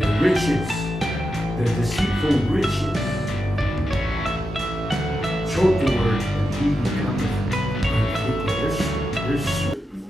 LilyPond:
<<
  \new Staff \with { instrumentName = "Clean electric guitar" } { \time 6/8 \key a \mixolydian \tempo 4. = 62 e''8 g''8 a''8 g''4. | fis''4 e''8 d''4 d''8 | cis''8 e''8 e''8 fis''8 e''4 | d''2~ d''8 b'8 |
cis''8 e''8 cis''4 e''8 cis''8 | }
  \new Staff \with { instrumentName = "Overdriven electric guitar" } { \clef bass \time 6/8 \key a \mixolydian r2. | r2. | a,8 a8 e8 a8 e8 cis'8 | g,8 g8 d8 g8 d8 b8 |
a,8 a8 e8 a8 e8 cis'8 | }
  \new Staff \with { instrumentName = "Distorted electric guitar" } { \clef bass \time 6/8 \key a \mixolydian <a, e a>8 <a, e>8 <a, e>8 <a, e>8 <a, e>8 <a, e>8 | <g, d g>8 <g, d>8 <g, d>8 <g, d>8 <g, d>8 <g, d>8 | <a, e a>8 <a, e>8 <a, e>8 <a, e>8 <a, e>8 <a, e>8 | <g, d g>8 <g, d>8 <g, d>8 <g, d>8 <g, d>8 <g, d>8 |
<a, e a>8 <a, e>8 <a, e>8 <a, e>8 <a, e>8 <a, e>8 | }
  \new Staff \with { instrumentName = "Picked electric bass" } { \clef bass \time 6/8 \key a \mixolydian a,,8 a,,8 a,,8 d,8 a,,8 a,,8 | g,,8 g,,8 g,,8 b,,8 g,,8 gis,,8 | a,,8 a,,8 a,,8 d,8 a,,8 fis,,8 | g,,8 g,,8 g,,8 b,,8 g,,8 b,,8 |
a,,8 a,,8 a,,8 d,8 a,,8 fis,,8 | }
  \new DrumStaff \with { instrumentName = "Drums" } \drummode { \time 6/8 <hh bd>8 hh8 hh8 <hh sn>8 hh8 hh8 | <hh bd>8 hh8 hh8 <hh sn>8 hh8 bd16 tomfh16 | <hh bd>8 hh8 hh8 <hh sn>8 hh8 hh8 | <hh bd>8 hh8 hh8 <hh sn>8 hh8 hh8 |
<hh bd>8 hh8 hh8 <hh sn>8 hh8 hh8 | }
>>